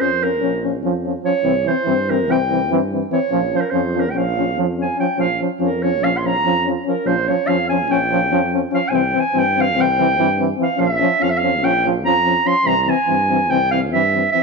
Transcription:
0.00 F2 F3 C#4 C5
0.22 F3 C#4 A#4
0.41 A#1 F3 C#4
0.64 F3 C#4
0.84 F2 F3 C#4
1.05 F3 C#4
1.24 F3 C#4 C#5
1.43 C2 E3 C4
1.66 E3 C4 C5
1.84 G2 E3 C4
2.08 E3 C4 A#4
2.29 C2 E3 C4 G5
2.51 E3 C4
2.71 G2 E3 C4
2.92 E3 C4
3.11 E3 C4 C#5
3.31 A#1 F3 C#4
3.54 F3 C#4 C5
3.61 A#4
3.70 F2 F3 C#4 C5
3.94 F3 C#4
4.00 A#4
4.10 G5
4.14 A#1 F3 C#4 F5
4.37 F3 C#4
4.57 F2 F3 C#4
4.78 F3 C#4 G#5
4.98 F3 C#4 G5
5.17 A#1 F3 C#4 F5
5.40 F3 C#4
5.60 F2 F3 C#4 A#4
5.82 F3 C#4 C#5
6.02 A#1 F3 C#4 F5
6.17 C6
6.24 F3 C#4 A#5
6.44 F2 F3 C#4
6.65 F3 C#4
6.85 F3 C#4 A#4
7.05 A#1 F3 C#4 C5
7.27 F3 C#4 C#5
7.47 F2 F3 C#4 F5
7.69 F3 C#4 G#5
7.89 A#1 F3 C#4 G5
8.12 F3 C#4
8.32 F2 F3 C#4
8.53 F3 C#4
8.72 F3 C#4 F5
8.88 C2 E3 C4 G#5
8.95 G5
9.13 E3 C4
9.20 G#5
9.34 G2 E3 C4
9.38 G5
9.57 E3 C4 F5
9.76 C2 E3 C4
9.81 G5
9.98 E3 C4
10.18 G2 E3 C4
10.38 E3 C4
10.57 E3 C4
10.63 F5
10.77 A#1 F3 C#4 F5
10.91 E5
11.00 F3 C#4
11.20 F2 F3 C#4 F5
11.30 E5
11.37 F5
11.42 F3 C#4
11.62 A#1 F3 C#4 G5
11.84 F3 C#4
12.05 F2 F3 C#4 A#5
12.26 F3 C#4
12.45 F3 C#4 C6
12.65 C2 E3 C4 A#5
12.82 A#5
12.87 E3 C4 G#5
13.07 G2 E3 C4
13.30 E3 C4
13.49 C2 E3 C4 G5
13.71 E3 C4 F5
13.92 G2 E3 C4 E5
14.14 E3 C4
14.32 E3 C4 E5

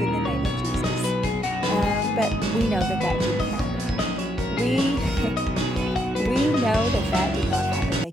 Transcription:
Already playing: A#2 F#3 C#4 E4 A#4
0.06 D#2 A#4
0.25 C#2 C#4 C#5
0.45 B1 B2 C#5, kick, closed hi-hat
0.64 D#4, closed hi-hat
0.74 kick
0.84 B1 G#4 D#5, snare, closed hi-hat
0.95 snare
1.03 F#3 F#4 B4, closed hi-hat
1.23 D#4 G#4, kick, closed hi-hat
1.43 B1 F#2 D#4 F#4, closed hi-hat
1.54 F#4
1.63 B1 G#4 B4, snare, closed hi-hat
1.82 G#1 G#2 G#4, kick, open hi-hat
2.02 B3, closed hi-hat
2.22 G#4 D#5, closed hi-hat
2.32 kick
2.41 G#1 G#3 F#4 C#5, snare, closed hi-hat
2.61 B3 B4, kick, closed hi-hat
2.81 D#3 F#4 F#5, kick, closed hi-hat
3.00 G#1 F#4 B4, closed hi-hat
3.10 G#4, kick
3.20 G#1 B3, snare, closed hi-hat
3.39 G#2 D#5, kick, open hi-hat
3.58 A#1 A#2 C#5, kick, closed hi-hat
3.77 B3, closed hi-hat
3.87 C#4, kick
3.98 A#1 G#4 D#5, snare, closed hi-hat
4.18 F#3 E4 C#5, closed hi-hat
4.37 C#4 A#4, kick, closed hi-hat
4.57 A#1 A#2 E4 G#4, closed hi-hat
4.77 A#1 A#4 C#5, snare, closed hi-hat
4.97 B3 A#4, kick, open hi-hat
5.07 C#4
5.17 B1 B2 F#3 D#4 F#4 A#4, kick, closed hi-hat
5.37 D#4 D#5, closed hi-hat
5.47 kick
5.56 B1 G#4 C#5, snare, closed hi-hat
5.76 F#3 D#4 B4, kick, closed hi-hat
5.87 F#4
5.96 D#4 F#5, kick, closed hi-hat
6.15 B1 F#2 F#4 B4, closed hi-hat
6.25 kick
6.35 G#1 A#2, snare, closed hi-hat
6.54 G#2 D#5, snare
6.74 F#1 F#2 E4 C#5, kick, crash
6.84 snare, closed hi-hat
6.94 C#2 A#4, kick, closed hi-hat
7.05 closed hi-hat
7.13 E4 E5, snare, closed hi-hat
7.33 F#3 A#4 C#5, open hi-hat
7.43 F#1, kick
7.53 E4 F#5, closed hi-hat
7.63 closed hi-hat
7.72 C#3 C#4 C#5, closed hi-hat
7.82 A#1, kick, closed hi-hat
7.92 A#4, snare, closed hi-hat

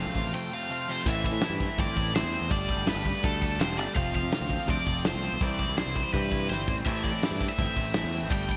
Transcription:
Already playing: F2 C3 F3 F5
0.00 A3 C4 F4
0.06 C2
0.15 A1 F2 C3 F3 A3 C4, kick, ride, tambourine
0.19 F4
0.25 snare
0.33 F2 C3 F3 A3 C4 F4 G5
0.51 F2 C3 F3 A3 C4 F4 F5
0.69 F2 C3 F3 A3 C4 F4
0.89 F2 C3 F3 A3 C4 F4 C5
1.06 A1 A2 E3 A3 C4 E4 E5, kick, crash
1.24 E3 E5, kick, ride, tambourine
1.32 A2
1.41 E3 A3 C4, snare, ride, tambourine
1.46 E4
1.50 G2
1.60 E3 A3 C4 E4, kick, ride
1.70 tambourine
1.77 G1 A2 E3 A3 C4 E4 D5, kick, ride
1.96 A1 A3 C4 E4, kick, ride, tambourine
2.13 E3 A3 C4 E4 C5, snare, ride, tambourine
2.23 E2
2.33 C4, ride, tambourine
2.41 E2, tambourine
2.50 G1 G3 A3 D4 G4 D5, kick, ride
2.68 G3, kick, ride, tambourine
2.76 G1
2.86 G3 A3 D4 G4 B4, snare, ride, tambourine
2.94 G1
3.05 G3 A3 D4 G4, kick, ride
3.14 tambourine
3.23 D2 G3 A3 D4 G4 A4, kick, ride
3.42 A3 D4 G4, kick, ride, tambourine
3.58 E1 G3 A3 D4 G4 C5, snare, ride, tambourine
3.77 G1 A3 D5, ride, tambourine
3.89 tambourine
3.94 F1 F2 C3 F3 A3 C4 F4 F5, kick, ride
4.14 F3 F5, kick, ride
4.23 F2
4.31 F3 A3 C4 F4, snare, ride, tambourine
4.41 D2
4.48 F3 A3 C4 F4, kick, ride
4.60 tambourine
4.66 D2 F2 C3 F3 A3 C4 F4, kick, ride
4.71 D5
4.85 F1 F3 A3 C4 F4, kick, ride, tambourine
5.03 F3 A3 C4, snare, ride, tambourine
5.07 F4 C5
5.14 C2
5.21 C4, ride, tambourine
5.31 B1, tambourine
5.41 C2 C3 E3 G3 C4 E4 D5, kick, ride, tambourine
5.49 tambourine
5.58 G3, kick, ride, tambourine
5.69 C2
5.76 E3 G3 C4 C5, snare, ride, tambourine
5.80 E4
5.87 C2
5.95 G3 C4 E4, kick, ride, tambourine
5.99 G3
6.03 tambourine
6.12 G2 C3 E3 C4 B4, kick, ride, tambourine
6.16 G3 C4 E4
6.22 tambourine
6.30 C4 E4, kick, ride, tambourine
6.34 G3
6.40 tambourine
6.49 G1 E3 G3 C4 E4 C5, snare, tambourine
6.59 tambourine
6.66 A1 C4, kick, tambourine
6.85 A1 A2 E3 A3 C4 E4 E5, kick, ride, crash
7.03 E3 D5, kick, ride, tambourine
7.12 A2
7.20 E3 A3 C4 E4, snare, ride, tambourine
7.31 G2
7.39 E3 C4 E4, kick, ride
7.43 A3
7.49 E5, tambourine
7.58 G1 A2 E3 A3 C4 E4, kick, ride
7.76 A1 A3 C4 E4, kick, ride, tambourine
7.94 E3 A3 C4, snare, ride, tambourine
7.98 E4
8.04 E2
8.12 C4, ride, tambourine
8.21 A1, tambourine
8.29 G1 G3 A3 D4 G4, kick, ride
8.33 G5
8.48 G3 G5, kick, ride, tambourine

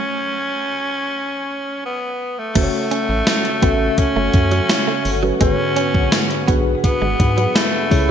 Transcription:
Already playing: C#4
1.86 B3
2.39 A3
2.55 F#1 C#3 A3 C#4 F#4 A4 C5 C#5 F#5 C#6, kick, closed hi-hat, crash
2.63 C#5
2.91 C#4, closed hi-hat
3.09 A1, muted clean electric guitar stroke
3.27 snare, closed hi-hat, tambourine
3.45 closed hi-hat
3.62 A1 B3 C#4 F#4 A4 E5, kick, closed hi-hat
3.98 C#4, kick, closed hi-hat
4.16 F#1 A3
4.34 F#2, muted clean electric guitar stroke, kick, closed hi-hat
4.51 F#3, closed hi-hat
4.69 snare, closed hi-hat, tambourine
4.87 A3
5.05 G1, muted clean electric guitar stroke, open hi-hat
5.23 F#3 C#4 F#4 A4 B4
5.40 G#1 G#2 D3 G#3 B3 C#4 F#4 G#4 B4 B5, kick, closed hi-hat
5.76 C#4, closed hi-hat
5.94 B1, muted clean electric guitar stroke, kick
6.12 snare, closed hi-hat, tambourine
6.31 closed hi-hat
6.47 B1 B3 D4 F#4 G#4 B4, kick, closed hi-hat
6.84 B3, kick, closed hi-hat
7.02 G#1 G#3
7.19 G#2, muted clean electric guitar stroke, kick, closed hi-hat
7.38 F#3, closed hi-hat
7.55 G#3 A3, snare, closed hi-hat, tambourine
7.90 C#2 C#3 G#3 C#4 E4 G#4 B4 C#5, muted clean electric guitar stroke, kick, open hi-hat

